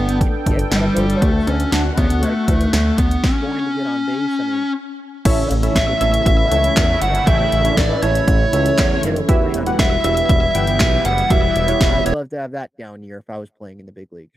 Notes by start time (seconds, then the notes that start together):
Already playing: G1 B3 D4 A4 B4 G5
0.09 closed hi-hat
0.21 kick, closed hi-hat
0.46 G1, kick, closed hi-hat
0.59 closed hi-hat
0.72 G1 G3, snare, closed hi-hat
0.97 G1, closed hi-hat
1.10 closed hi-hat
1.22 D2 A3 F#4 F#5, kick, closed hi-hat
1.47 D2 C#4, closed hi-hat
1.60 closed hi-hat
1.72 D2 D4, snare, closed hi-hat
1.98 D2 B3, kick, closed hi-hat
2.10 closed hi-hat
2.23 A3, closed hi-hat
2.48 D2, kick, closed hi-hat
2.61 closed hi-hat
2.73 D2 A3, snare, closed hi-hat
2.98 D2 B3, kick, closed hi-hat
3.11 closed hi-hat
3.24 C#4, kick, snare
5.25 A1 C#3 E3 A3 C#4 E4 A4 C#5 E5, kick, closed hi-hat, crash
5.51 A1, closed hi-hat
5.63 C#4 E4 A4 C#5 E5, closed hi-hat
5.76 A1 E5, kick, snare, closed hi-hat
6.01 A1 C#4 E4 A4 C#5 E5, closed hi-hat
6.14 closed hi-hat
6.26 A1 E5, kick, closed hi-hat
6.51 C#2 C#4 E4 A4 C#5 E5, closed hi-hat
6.64 closed hi-hat
6.77 E2, kick, snare, clap, closed hi-hat
7.02 G1 F#5, closed hi-hat
7.15 closed hi-hat
7.27 A1 C#4 E4 A4 C#5 E5 G5, kick, closed hi-hat
7.52 A1, closed hi-hat
7.65 C#4 E4 A4 C#5 E5, closed hi-hat
7.77 A1 D5, kick, snare, closed hi-hat
8.03 A1 C#4 E4 A4 C#5 E5, closed hi-hat
8.15 closed hi-hat
8.28 A1, kick, closed hi-hat
8.53 C#2 C#4 E4 A4 C#5 E5, closed hi-hat
8.66 closed hi-hat
8.78 E2, kick, snare, clap, closed hi-hat
9.03 F#1, closed hi-hat
9.16 closed hi-hat
9.29 E1 G3 B3 E4 F#4 G4 B4 E5, kick, closed hi-hat
9.54 E1, closed hi-hat
9.66 E4 F#4 G4 B4 F#5, closed hi-hat
9.79 E1 E5, kick, snare, closed hi-hat
10.04 E1 E4 F#4 G4 B4 E5, closed hi-hat
10.17 closed hi-hat
10.29 E1 E5, kick, closed hi-hat
10.55 G1 E4 G4 B4 F#5 G5, closed hi-hat
10.67 closed hi-hat
10.80 B1, kick, snare, clap, closed hi-hat
11.05 F#1 F#5, closed hi-hat
11.18 closed hi-hat
11.30 E1 E4 F#4 G4 B4 E5, kick, closed hi-hat
11.56 E1, closed hi-hat
11.68 E4 F#4 G4 B4 C#5, closed hi-hat
11.81 E1, kick, snare, closed hi-hat
12.06 E1 E4 F#4 G4 B4 C#5 E5, closed hi-hat